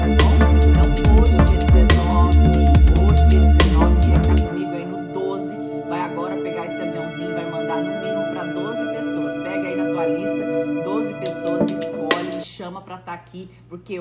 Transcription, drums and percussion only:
0.19 snare loud
0.19 closed hi-hat medium
0.19 high conga medium
0.33 shaker soft
0.41 closed hi-hat medium
0.62 closed hi-hat medium
0.74 high conga medium
0.83 closed hi-hat soft
0.83 muted conga soft
0.97 shaker medium
1.05 kick loud
1.05 closed hi-hat medium
1.18 muted conga medium
1.26 closed hi-hat medium
1.39 kick medium
1.39 high conga medium
1.39 low conga medium
1.47 closed hi-hat medium
1.60 shaker medium
1.68 kick loud
1.89 snare loud
1.89 closed hi-hat medium
1.89 high conga medium
2.03 shaker medium
2.11 closed hi-hat medium
2.32 closed hi-hat medium
2.45 high conga medium
2.54 closed hi-hat medium
2.54 muted conga medium
2.67 muted conga soft
2.75 kick loud
2.75 closed hi-hat medium
2.87 muted conga medium
2.96 closed hi-hat medium
2.96 muted conga medium
3.09 high conga medium
3.09 low conga medium
3.17 closed hi-hat medium
3.31 shaker medium
3.60 snare loud
3.60 closed hi-hat medium
3.60 high conga medium
3.73 shaker medium
3.81 closed hi-hat medium
4.02 closed hi-hat medium
4.15 high conga medium
4.24 closed hi-hat medium
4.24 muted conga medium
4.37 closed hi-hat soft
4.37 shaker medium
11.26 closed hi-hat medium
11.47 closed hi-hat medium
11.68 closed hi-hat medium
11.82 shaker medium
12.11 snare loud
12.11 closed hi-hat medium
12.24 shaker medium
12.32 closed hi-hat medium

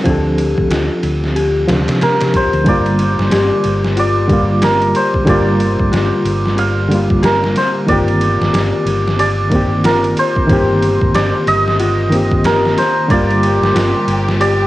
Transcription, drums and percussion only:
0.06 kick medium
0.06 ride medium
0.38 ride medium
0.58 kick medium
0.71 snare loud
0.71 ride medium
1.03 ride medium
1.24 snare soft
1.36 ride medium
1.68 snare loud
1.68 ride medium
1.88 snare loud
1.88 ride medium
2.01 snare loud
2.01 ride medium
2.20 snare loud
2.20 ride medium
2.34 kick loud
2.34 ride medium
2.53 ride soft
2.66 kick loud
2.66 ride medium
2.86 ride soft
2.99 ride medium
3.19 snare medium
3.31 snare loud
3.31 ride medium
3.64 ride medium
3.84 snare medium
3.97 ride medium
4.29 kick loud
4.29 ride medium
4.62 snare loud
4.62 ride medium
4.82 ride soft
4.95 ride medium
5.14 kick medium
5.27 kick loud
5.27 ride medium
5.60 ride medium
5.80 kick loud
5.93 snare loud
5.93 ride medium
6.26 ride medium
6.46 snare soft
6.58 ride medium
6.91 ride medium
7.10 kick medium
7.23 snare loud
7.23 ride medium
7.44 snare soft
7.56 snare soft
7.56 ride medium
7.88 kick loud
7.88 ride medium
8.08 ride soft
8.21 ride medium
8.42 snare medium
8.54 snare loud
8.54 ride medium
8.87 ride medium
9.08 snare soft
9.19 ride medium
9.52 kick medium
9.52 ride medium
9.84 snare loud
9.84 ride medium
10.04 ride soft
10.17 ride medium
10.36 kick loud
10.49 kick loud
10.49 ride medium
10.82 ride medium
11.01 kick loud
11.15 snare loud
11.15 ride medium
11.47 ride medium
11.68 snare soft
11.80 ride medium
12.12 ride medium
12.32 kick loud
12.44 snare loud
12.44 ride medium
12.65 snare soft
12.78 snare soft
12.78 ride medium
13.10 kick loud
13.10 ride medium
13.30 ride soft
13.43 ride medium
13.63 snare medium
13.76 snare loud
13.76 ride medium
14.08 ride medium
14.29 snare medium
14.41 ride medium

